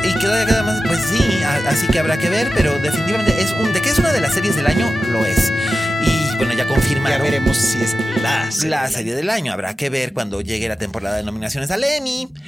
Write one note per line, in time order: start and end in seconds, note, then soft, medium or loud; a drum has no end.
0.00 8.49 A2 medium
0.00 0.16 E5 medium
0.16 0.47 F#5 loud
0.16 snare medium
0.33 snare soft
0.47 0.82 F#5 loud
0.47 0.51 G#5 loud
0.47 concert bass drum medium
0.47 snare loud
0.82 0.94 E5 loud
0.82 0.85 G#5 loud
0.82 snare medium
0.94 1.03 E5 medium
0.94 0.98 F#5 medium
1.03 1.22 D5 loud
1.20 1.56 C#5 medium
1.20 concert bass drum medium
1.20 snare medium
1.55 1.70 B4 medium
1.55 snare soft
1.70 1.93 A4 medium
1.70 1.74 C#5 medium
1.70 snare medium
1.89 2.10 C#5 medium
1.89 concert bass drum medium
1.89 snare loud
2.07 2.15 D5 medium
2.07 snare medium
2.15 2.32 C#5 loud
2.24 snare medium
2.32 2.37 B4 medium
2.37 2.52 C#5 medium
2.42 snare medium
2.52 2.62 D5 medium
2.52 2.55 E5 medium
2.59 2.88 C#5 medium
2.59 concert bass drum medium
2.59 snare medium
2.77 snare soft
2.88 2.96 F#5 medium
2.94 3.65 E5 loud
2.94 snare medium
3.11 snare soft
3.28 concert bass drum medium
3.28 snare loud
3.63 3.99 D5 loud
3.63 snare medium
3.98 4.17 C#5 medium
3.98 concert bass drum medium
3.98 snare loud
4.17 4.28 E5 medium
4.28 4.32 F#5 medium
4.32 4.57 D5 medium
4.32 snare soft
4.50 snare medium
4.57 4.68 D5 medium
4.57 4.61 E5 medium
4.68 4.96 C#5 medium
4.68 concert bass drum medium
4.68 snare loud
4.85 snare medium
4.96 5.03 D5 medium
5.02 5.68 C#5 loud
5.02 snare medium
5.20 snare medium
5.37 concert bass drum medium
5.37 snare medium
5.55 snare soft
5.68 6.30 E5 loud
5.68 5.71 F#5 loud
5.72 snare medium
5.89 snare soft
6.07 concert bass drum soft
6.07 snare medium
6.30 6.34 F#5 medium
6.34 6.42 E5 medium
6.42 6.76 D5 medium
6.42 snare medium
6.76 8.12 A4 medium
6.76 concert bass drum medium
6.76 snare loud
6.95 snare soft
7.12 snare soft
7.29 snare medium
7.46 concert bass drum medium
7.46 snare loud
7.63 snare medium
7.81 snare medium
7.99 snare medium
8.12 8.49 A4 medium
8.12 8.16 B4 medium
8.16 snare medium